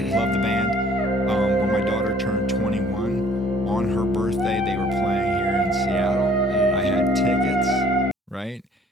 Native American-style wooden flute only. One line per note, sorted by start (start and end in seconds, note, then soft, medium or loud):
0.10 0.99 F5 medium
0.98 1.06 D#5 medium
1.04 2.73 C5 medium
4.38 4.81 G5 medium
4.81 4.90 G5 medium
4.89 5.92 F5 medium
5.90 6.96 D#5 medium
6.95 7.41 F5 medium
7.41 7.53 F#5 medium
7.53 7.66 F5 medium
7.66 7.79 F#5 medium
7.79 8.11 F5 medium